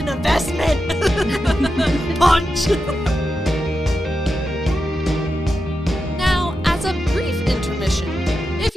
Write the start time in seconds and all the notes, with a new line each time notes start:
Already playing: D#2 D#3 G#4
0.07 A#3 D4 G#4
0.18 F2
0.27 D#3 F3 A#3 D4 G#4, kick, snare, closed hi-hat
0.47 D#2 A#3 D4 F4 G#4
0.67 F2 F3 A#3 D4 G#4 A#4, kick, closed hi-hat
0.87 F2 A#3 D4 G#4
1.07 C2 D#3 F3 A#3 D4 G#4, kick, snare, closed hi-hat
1.27 D2 A#3 D4 G#4
1.46 D#2 D#3 F3 A#3 D4 G4 G#4, kick, closed hi-hat
1.66 A#3 D4 F4 G#4
1.77 F2
1.86 D#3 F3 A#3 D4 G#4, kick, snare, closed hi-hat
2.06 D#2 A#3 D4 G#4
2.26 F2 F3 A#3 D4 G#4, kick, closed hi-hat
2.46 D2 A#3 D4 G#4
2.66 D#3 F3 A#3 D4 G#4, kick, snare, closed hi-hat
2.86 D2 A#3 D4 G#4
3.06 D#2 D#3 G3 A#3 D#4 G4 C5, kick, closed hi-hat
3.26 A#3 D#4 G4
3.36 G2
3.45 D#3 G3 A#3 D#4 G4 A#4, kick, snare, closed hi-hat
3.66 D#2 A#3 D#4 G4
3.86 F2 G3 A#3 D#4 G4 A#4, kick, closed hi-hat
4.06 D#2 D#4 G4 C5
4.10 A#3
4.26 C2 D#3 G3 A#3 D#4 G4, kick, snare, closed hi-hat
4.46 D2 A#3 D#4 G4 A#4
4.51 A#3
4.66 D#2 D#3 G3 A#3 D#4 G4, kick, closed hi-hat
4.86 A#3 D#4 G4
4.90 A#3
4.96 D#2
5.06 D#3 G3 A#3 D#4 G4, kick, snare, closed hi-hat
5.26 D#2 D#4 G4
5.31 A#3
5.46 F2 G3 A#3 D#4 G4, kick, closed hi-hat
5.66 D#2 A#3 D#4 G4
5.87 D#3 G3 A#3 D#4 G4, kick, snare, closed hi-hat
6.06 D2 A#3 D#4 G4
6.26 D#2 F2 C3 D#3 F3 G#3 C4 F4 G4, kick, closed hi-hat
6.46 F3 G#3 C4 F4
6.56 F2
6.66 F2 C3 D#3 F3 G#3 C4 F4 G4, kick, snare, closed hi-hat
6.86 D#2 F3 G#3 C4 F4
7.06 F2 F3 G#3 C4 F4 A#4, kick, closed hi-hat
7.26 F2 F3 G#3 C4 F4
7.46 C2 F2 C3 F3 G#3 C4 F4 G#4, kick, snare, closed hi-hat
7.66 D2 F3 G#3 C4 F4
7.86 D#2 F2 C3 F3 G#3 C4 F4 G4, kick, closed hi-hat
8.07 F3 G#3 C4 F4
8.17 F2
8.26 F2 C3 D#3 F3 G#3 C4 F4 G4, kick, snare, closed hi-hat
8.47 D#2 F3 G#3 C4 F4